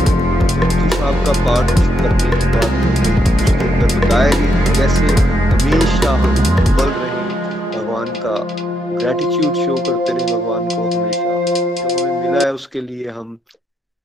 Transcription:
Already playing: synth drone F3
0.06 detuned saw bass F1, synth drone G#3, kick, closed hi-hat, high conga
0.19 muted conga
0.40 kick, muted conga
0.49 closed hi-hat
0.62 cross-stick, high conga
0.70 closed hi-hat, muted conga
0.83 low conga
0.92 cross-stick, snare, closed hi-hat, muted conga
1.13 detuned saw bass F1, high conga
1.26 closed hi-hat, muted conga
1.34 closed hi-hat
1.48 muted conga
1.56 closed hi-hat
1.68 cross-stick, closed hi-hat
1.76 kick, closed hi-hat, muted conga, high conga
1.99 muted conga
2.11 kick
2.19 closed hi-hat
2.32 cross-stick, muted conga, high conga
2.41 closed hi-hat
2.53 muted conga, low conga
2.62 detuned saw bass C2, snare, closed hi-hat, low conga
2.83 muted conga, high conga
2.96 closed hi-hat
3.04 detuned saw bass D#1, closed hi-hat, muted conga
3.17 kick
3.26 detuned saw bass A#1, kick, closed hi-hat
3.38 closed hi-hat, muted conga
3.46 detuned saw bass F1, kick, closed hi-hat, high conga
3.60 muted conga
3.81 kick
3.89 closed hi-hat, muted conga
4.02 cross-stick, high conga
4.11 closed hi-hat, muted conga
4.23 low conga
4.32 cross-stick, snare, closed hi-hat
4.44 muted conga
4.53 detuned saw bass F1, high conga
4.66 closed hi-hat, muted conga
4.75 closed hi-hat
4.96 closed hi-hat, muted conga
5.09 cross-stick, closed hi-hat
5.17 kick, closed hi-hat, muted conga, high conga
5.51 kick, muted conga
5.60 closed hi-hat
5.72 cross-stick, muted conga, high conga
5.81 snare, closed hi-hat
5.94 low conga
6.02 detuned saw bass C2, snare, closed hi-hat, muted conga, low conga
6.23 muted conga, high conga
6.36 closed hi-hat, low conga
6.45 detuned saw bass F2, closed hi-hat
6.57 kick, cross-stick, muted conga
6.66 detuned saw bass F1, kick, closed hi-hat
6.79 closed hi-hat, muted conga
6.87 synth drone F3 F4, synth texture C5, closed hi-hat, crash
7.30 closed hi-hat
7.51 closed hi-hat
7.72 closed hi-hat
8.06 closed hi-hat
8.15 closed hi-hat
8.36 closed hi-hat
8.49 closed hi-hat
8.57 closed hi-hat
9.00 closed hi-hat
9.21 closed hi-hat
9.43 closed hi-hat
9.77 closed hi-hat
9.85 closed hi-hat
10.06 closed hi-hat
10.19 closed hi-hat
10.28 closed hi-hat
10.70 closed hi-hat
10.91 closed hi-hat
11.13 closed hi-hat
11.47 closed hi-hat
11.55 closed hi-hat
11.77 closed hi-hat
11.89 closed hi-hat
11.98 closed hi-hat
12.40 closed hi-hat

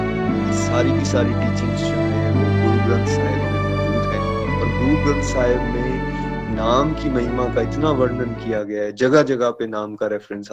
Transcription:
Already playing: double bass section A1, grand piano A2 E3 F#3 A3 C#4, harp A2 A3 C#4 A4 C#5 A5, clarinet A3, viola section A3 E5, french horn section F#4, cello section F#4, violin section C#5 F#5, oboe F#5, flute section F#5
0.10 harp E3, viola section C#5
0.27 double bass section G1, harp G2, grand piano G2, clarinet G3, cello section E4, french horn section E4, viola section A4, violin section D5 E5, oboe E5, flute section E5
0.45 harp A3, viola section D5
0.62 harp D3, grand piano D4, viola section G5
0.79 harp A4, viola section D5
0.95 grand piano D3, clarinet F#3, cello section D4, french horn section D4, viola section A4, flute section D5, oboe D5, violin section D5
1.13 viola section D5
1.29 grand piano E3, clarinet G3, cello section E4, french horn section E4, violin section E5, flute section E5, oboe E5, viola section G5, harp A5
1.46 viola section D5
1.64 grand piano D3, viola section A4, harp A4
1.81 viola section D5
1.98 grand piano A3, harp A3, viola section G5
2.16 harp D3, viola section D5
2.32 harp G2, grand piano G2, viola section A3 A4, clarinet D4, cello section G4, french horn section G4, violin section G5, flute section G5, oboe G5
2.50 harp A3, viola section D5
2.69 grand piano D4, viola section G5
2.87 harp A4, viola section D5
3.05 grand piano D3, clarinet C#4, cello section A4, viola section A4, french horn section A4, violin section A5, flute section A5, oboe A5
3.23 viola section D5
3.40 grand piano E3, clarinet G4, cello section D5, french horn section D5, viola section G5, harp A5, violin section D6, oboe D6, flute section D6
3.58 viola section D5
3.76 grand piano D3, harp A4, viola section A4
3.93 harp D4, viola section D5
4.11 harp A3, grand piano A3, clarinet E4, french horn section A4, cello section C#5, viola section G5, oboe C#6, violin section C#6, flute section C#6
4.29 harp D3, viola section D5
4.45 double bass section F#1, harp F#2, grand piano F#2, clarinet D4, viola section A4, cello section B4, french horn section B4, violin section D5 B5, flute section B5, oboe B5
4.63 harp A3, viola section D5
4.81 harp D4, grand piano D4, viola section F#5
4.98 harp A4, viola section D5
5.16 grand piano F#3, harp D4, viola section A4
5.34 harp D5, viola section D5
5.50 clarinet D4, grand piano G4, french horn section A4, cello section A4, viola section F#5, oboe A5, harp A5, violin section A5, flute section A5
5.68 viola section D5, harp D5
5.85 grand piano F#3, harp A4, viola section A4
6.03 harp D4, viola section D5
6.21 grand piano A3, harp A3, viola section F#5
6.39 harp F#3, viola section D5
6.55 double bass section A1, grand piano A2, harp A2, viola section A3 A4, clarinet A3, cello section E4, french horn section E4, violin section C#5 E5, flute section E5, oboe E5
6.75 harp A3
6.91 grand piano C#4, harp C#4
7.10 harp A4
7.26 grand piano E3, clarinet A3, harp C#4, french horn section F#4, cello section F#4, flute section F#5, oboe F#5, violin section F#5
7.45 harp C#5
7.61 grand piano F#3, viola section A3 A4, clarinet A3, cello section E4, french horn section E4, violin section C#5 E5, flute section E5, oboe E5, harp A5
7.81 harp C#5
7.99 grand piano E3, harp A4
8.18 harp C#4
8.34 clarinet A3, grand piano A3, harp A3, cello section F#4, french horn section F#4, violin section F#5, oboe F#5, flute section F#5
8.55 harp E3

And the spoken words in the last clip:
की सारी की सारी टीचिंग्स जो हैं वो गुरु ग्रंथ साहिब में मौजूद हैं। और गुरु ग्रंथ साहिब में नाम की महिमा का इतना वर्णन किया गया है जगह जगह पे नाम का रेफरेंस